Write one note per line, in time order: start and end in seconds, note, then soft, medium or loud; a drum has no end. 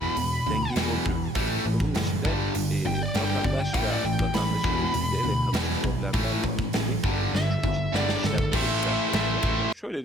0.00 0.14 E2 medium
0.00 0.15 B2 medium
0.00 0.15 E3 loud
0.00 0.73 B5 loud
0.16 0.36 E1 medium
0.16 0.43 E2 medium
0.16 0.43 B2 medium
0.16 open hi-hat medium
0.46 0.66 D2 medium
0.46 0.73 E2 medium
0.46 0.74 B2 medium
0.76 0.96 E1 medium
0.76 1.04 E2 medium
0.76 1.04 B2 loud
0.76 1.04 E3 loud
0.76 snare loud
0.76 open hi-hat medium
1.06 1.26 E2 medium
1.06 1.33 E2 medium
1.06 1.33 B2 medium
1.06 kick medium
1.35 1.55 A1 medium
1.35 1.64 A2 medium
1.35 1.64 E3 medium
1.35 1.64 A3 medium
1.35 kick loud
1.35 open hi-hat medium
1.65 1.85 A1 medium
1.65 1.93 A2 medium
1.65 1.93 E3 medium
1.80 kick medium
1.95 2.15 F#1 medium
1.95 2.22 A2 medium
1.95 2.23 E3 medium
1.95 snare loud
1.95 open hi-hat medium
2.25 2.45 G1 medium
2.25 2.53 G2 medium
2.25 2.54 D3 loud
2.25 2.54 G3 loud
2.25 kick loud
2.55 2.75 G1 medium
2.55 2.82 G2 medium
2.55 2.82 D3 medium
2.55 open hi-hat medium
2.85 3.05 G1 medium
2.85 3.12 G2 medium
2.85 3.12 D3 medium
2.85 3.01 G5 loud
3.03 3.16 D5 medium
3.14 3.35 G1 loud
3.14 3.43 G2 medium
3.14 3.43 D3 loud
3.14 3.44 G3 loud
3.14 3.29 G5 loud
3.14 snare loud
3.14 open hi-hat medium
3.30 3.45 G5 medium
3.44 3.64 G1 loud
3.44 3.72 G2 medium
3.44 3.72 D3 medium
3.44 3.60 D5 medium
3.44 kick medium
3.59 3.73 G5 loud
3.74 3.94 A1 loud
3.74 4.02 A2 medium
3.74 4.03 E3 medium
3.74 4.03 A3 medium
3.74 3.89 G5 loud
3.74 kick loud
3.74 open hi-hat medium
3.91 4.05 D5 medium
4.04 4.24 A1 medium
4.04 4.32 A2 medium
4.04 4.32 E3 medium
4.04 4.34 G5 loud
4.19 kick medium
4.34 4.54 A1 medium
4.34 4.61 A2 medium
4.34 4.61 E3 medium
4.34 5.51 B5 loud
4.34 snare loud
4.34 open hi-hat medium
4.63 4.84 E1 medium
4.63 4.92 E2 medium
4.63 4.93 B2 loud
4.63 4.93 E3 loud
4.63 kick loud
4.94 5.14 E1 medium
4.94 5.21 E2 medium
4.94 5.21 B2 medium
4.94 open hi-hat medium
5.23 5.44 D2 medium
5.23 5.51 E2 medium
5.23 5.51 B2 medium
5.53 5.73 E1 medium
5.53 5.82 E2 medium
5.53 5.82 B2 medium
5.53 5.82 E3 loud
5.53 snare loud
5.53 open hi-hat medium
5.70 snare soft
5.84 6.04 B1 medium
5.84 6.11 E2 medium
5.84 6.11 B2 medium
5.84 kick medium
6.13 6.34 A1 loud
6.13 6.42 A2 medium
6.13 6.42 E3 loud
6.13 6.42 A3 loud
6.13 kick loud
6.13 open hi-hat medium
6.44 6.63 A1 loud
6.44 6.71 A2 medium
6.44 6.71 E3 medium
6.44 kick medium
6.59 kick medium
6.73 6.94 A1 medium
6.73 7.01 A2 medium
6.73 7.01 E3 medium
6.73 snare loud
6.73 open hi-hat medium
7.04 7.24 G1 medium
7.04 7.32 G2 medium
7.04 7.32 D3 loud
7.04 7.33 G3 loud
7.04 kick loud
7.33 7.53 G1 medium
7.33 7.61 G2 medium
7.33 7.61 D3 medium
7.33 7.93 E5 loud
7.33 snare medium
7.63 7.84 G1 loud
7.63 7.91 G2 medium
7.63 7.91 D3 medium
7.63 kick medium
7.94 8.13 G1 loud
7.94 8.22 G2 medium
7.94 8.22 D3 loud
7.94 8.22 G3 loud
7.94 8.24 D5 medium
7.94 snare medium
8.09 snare medium
8.24 8.44 G#1 medium
8.24 8.51 G2 medium
8.24 8.51 D3 medium
8.24 8.54 A4 loud
8.24 snare medium
8.38 kick medium
8.53 8.95 A1 medium
8.53 8.83 A2 medium
8.53 8.83 E3 loud
8.53 8.84 A3 loud
8.53 9.11 C5 medium
8.53 9.13 E5 medium
8.53 kick loud
8.53 crash loud
8.83 9.13 A2 medium
8.83 9.13 E3 medium
8.83 9.14 A3 medium
8.83 ride medium
9.13 9.34 A1 medium
9.13 9.42 A2 loud
9.13 9.43 E3 medium
9.13 9.44 A3 loud
9.13 9.70 C5 medium
9.13 9.73 E5 loud
9.13 snare loud
9.13 ride loud
9.43 9.64 A1 medium
9.43 9.71 A2 medium
9.43 9.72 E3 medium
9.43 9.73 A3 medium
9.43 kick medium
9.43 ride medium